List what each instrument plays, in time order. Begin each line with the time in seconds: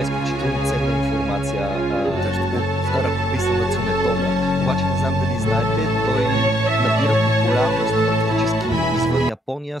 Already playing: double bass section C#2, harp C#3 G#3 F4 G#4 G#5, cello section C#3, violin section C#5 F5 G#5
0.03 viola section F4, harp F5
0.13 harp G#5
0.34 viola section F#4, harp G#4
0.44 harp C#3, viola section G#4
0.55 harp G#3
0.66 harp F4
0.76 harp G#4
0.85 viola section C#4, harp F5
0.97 harp G#5
1.08 harp F5
1.18 harp G#4
1.28 harp C#3
1.39 harp G#3
1.50 harp F4
1.60 harp G#4
1.69 viola section F4, harp F5
1.80 harp G#5
1.91 harp F5
2.02 harp G#4, viola section G#4
2.11 double bass section F#1, harp F#2, cello section F#2, viola section F#4, violin section C#5 A5
2.22 harp C#3
2.32 harp C#4
2.42 harp A4
2.53 viola section A4, harp C#5
2.64 harp A5
2.75 harp C#5
2.85 harp A4, viola section B4
2.95 harp F#2, viola section A4
3.05 harp C#3
3.15 harp C#4
3.25 harp A4
3.35 viola section F#4, harp C#5
3.46 harp A5
3.56 harp C#5
3.67 viola section G#4, harp A4
3.77 harp F#2, viola section A4
3.87 harp C#3
3.97 harp C#4
4.18 viola section C#4, harp C#5
4.28 harp A5
4.39 harp C#5
4.50 harp A4
4.59 harp F#2
4.71 harp C#3
4.81 harp C#4
4.92 harp A4
5.01 harp C#5
5.11 harp A5
5.22 harp C#5
5.32 harp A4
5.42 double bass section A1, harp A2, cello section A2, viola section A4, violin section C#5 A5
5.53 harp E3
5.63 harp C#4
5.74 harp A4
5.83 viola section A4, harp C#5
5.95 harp A5
6.04 harp C#5
6.14 harp A4, viola section B4
6.25 harp A2, viola section C#5
6.35 harp E3
6.46 harp C#4
6.57 harp A4
6.66 harp C#5, viola section E5
6.77 harp A5
6.87 harp C#5
6.97 harp A4, viola section D5
7.07 harp A2, viola section C#5
7.18 harp E3
7.28 harp C#4
7.37 harp A4
7.47 viola section B4, harp C#5
7.57 harp A5
7.68 harp C#5
7.79 harp A4, viola section A4
7.88 harp A2, viola section A4
7.99 harp E3
8.09 harp C#4
8.20 harp A4
8.29 viola section E4, harp C#5
8.41 harp A5
8.50 harp C#5
8.61 viola section F#4, harp A4
8.71 double bass section E1, timpani E2, cello section E2, harp E3, viola section E4, violin section E5 G#5 B5
8.82 harp B3
8.92 harp G#4
9.03 harp B4
9.12 viola section G#4, violin section E5 G#5 B5, harp G#5